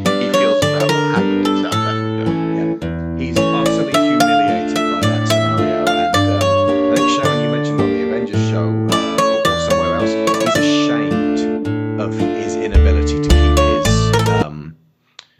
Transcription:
0.05 G3 B3 D4 D5
0.34 C#5
0.62 D3 D5
0.80 C#5
0.89 A#4
1.16 G3 B3 D4
1.45 A4
1.72 A2 A4
2.26 E3 A3 C#4
2.82 E2
3.36 E3 A3 C#4 C#5
3.66 D5
3.92 D3 E5
4.20 F5
4.47 A3 D4 F4
4.76 E5
5.01 A2 D5
5.30 E5
5.57 A3 D4 F4
5.87 F5
6.13 G2 D5
6.41 C#5
6.68 A#3 D4 G4
6.96 C#5
7.23 D3 D5
7.78 A#3 D4 G4
8.33 A2
8.89 A3 C#4 E4 D5
9.18 C#5
9.45 E2 D5
9.70 C#5
10.00 A3 C#4 E4
10.27 C#5
10.34 D5
10.40 C#5
10.46 E5
10.55 D3 D5
11.11 A3 D4 F4
11.65 A2
12.19 A3 D4 F4
12.74 D2 D3
13.29 D2 A3 D4 F4 D5
13.57 C#5
13.85 A1 A3 D5
14.13 A#4
14.19 A4
14.26 A#4

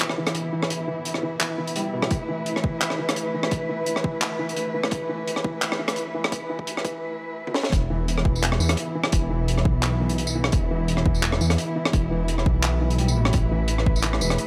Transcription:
Already playing: E3 B3 E4
0.00 clap
0.09 cross-stick
0.18 E3
0.27 cross-stick, closed hi-hat
0.35 closed hi-hat
0.53 E3
0.63 cross-stick
0.70 closed hi-hat
0.88 E3
1.05 closed hi-hat
1.14 cross-stick
1.23 E3
1.40 clap, closed hi-hat
1.58 E3
1.67 closed hi-hat
1.76 G3, closed hi-hat
1.93 B2
2.02 cross-stick
2.11 A3 B4, kick, closed hi-hat
2.29 E3
2.46 closed hi-hat
2.56 cross-stick
2.64 E3, kick
2.81 clap, closed hi-hat
2.90 cross-stick
2.99 E3
3.09 cross-stick, closed hi-hat
3.16 closed hi-hat
3.34 E3
3.43 cross-stick
3.51 kick, closed hi-hat
3.69 E3
3.86 closed hi-hat
3.96 cross-stick
4.04 E3, kick
4.21 clap, closed hi-hat
4.39 E3
4.49 closed hi-hat
4.57 closed hi-hat
4.74 E3
4.83 cross-stick
4.91 kick, closed hi-hat
5.09 E3
5.28 closed hi-hat
5.36 cross-stick
5.44 E3, kick
5.62 clap, closed hi-hat
5.72 cross-stick
5.79 E3
5.88 cross-stick, closed hi-hat
5.96 closed hi-hat
6.14 E3
6.24 cross-stick
6.32 kick, closed hi-hat
6.49 E3
6.59 kick
6.67 closed hi-hat
6.77 cross-stick
6.85 E3, kick, closed hi-hat
7.47 high tom
7.54 snare
7.63 snare
7.72 E1 E3 B3 E4, kick, closed hi-hat
7.90 E3
8.08 closed hi-hat
8.18 cross-stick
8.25 E3, kick
8.35 tambourine
8.43 clap, closed hi-hat
8.52 cross-stick
8.60 E2 E3, tambourine
8.69 cross-stick, closed hi-hat
8.77 closed hi-hat
8.95 E3
9.04 cross-stick
9.12 E1, kick, closed hi-hat
9.30 E3
9.48 closed hi-hat
9.58 cross-stick
9.65 B1 E3, kick
9.83 clap, closed hi-hat
10.00 E3
10.09 closed hi-hat
10.18 closed hi-hat
10.27 tambourine
10.35 E3
10.44 cross-stick
10.52 E1, kick, closed hi-hat
10.71 E3
10.88 closed hi-hat
10.97 cross-stick
11.06 E3, kick
11.14 tambourine
11.23 clap, closed hi-hat
11.32 cross-stick
11.41 E2 E3, tambourine
11.50 cross-stick, closed hi-hat
11.58 closed hi-hat
11.76 E3
11.85 cross-stick
11.93 E1, kick, closed hi-hat
12.11 E3
12.28 closed hi-hat
12.38 cross-stick
12.46 B1 E3, kick
12.63 clap, closed hi-hat
12.81 B1 E3
12.90 closed hi-hat
12.98 G3, closed hi-hat
13.08 tambourine
13.16 A1 B2
13.25 cross-stick
13.33 A1 A3 B4, kick, closed hi-hat
13.51 E3
13.68 closed hi-hat
13.78 cross-stick
13.86 kick
13.96 tambourine
14.03 E3, clap, closed hi-hat
14.13 cross-stick
14.21 E1 E3, tambourine
14.30 cross-stick, closed hi-hat
14.38 closed hi-hat

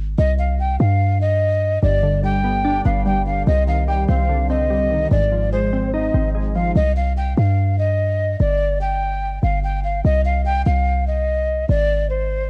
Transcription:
Already playing: G#1
0.18 C2 D#5
0.39 F5
0.59 G5
0.80 G2 F5
1.21 D#5
1.83 G1 G2 D5
2.03 D3
2.24 G3 G5
2.44 B3
2.65 D4
2.85 G1 B3 F5
3.06 G3 G5
3.26 D3 F5
3.47 C2 C3 D#5
3.67 D#3 F5
3.88 G3 G5
4.09 C2 C4 F5
4.29 D3
4.50 C4 D#5
4.70 G3
4.91 D#3
5.11 G#1 G#2 D5
5.32 F3
5.52 G#3 C5
5.73 C4
5.94 D#4 D#5
6.14 G#1 C4
6.35 G#3
6.55 F3 F5
6.76 C2 D#5
6.97 F5
7.17 G5
7.37 G2 F5
7.79 D#5
8.40 G1 D5
8.81 G5
9.43 G1 F5
9.64 G5
9.84 F5
10.05 C2 D#5
10.25 F5
10.45 G5
10.66 C2 F5
11.07 D#5
11.69 G#1 D5
12.10 C5

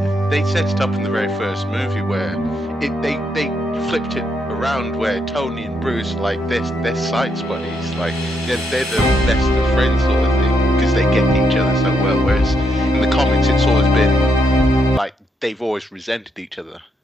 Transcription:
Already playing: G2 G3 B3 G4 D5
2.39 D#2 G3 A#3 G4 D#5
5.69 E2 G3 B3 G4 E5, cymbal swell
8.98 C2 C3 G3 C4 G4 C5 D#5 G5, taiko, impact
9.65 F4
10.96 D#4
11.30 taiko
11.96 D4
12.28 C2 C3 G3 C4 D#4 G4 C5 D#5 G5, taiko
13.28 D4
14.27 C4
14.60 taiko

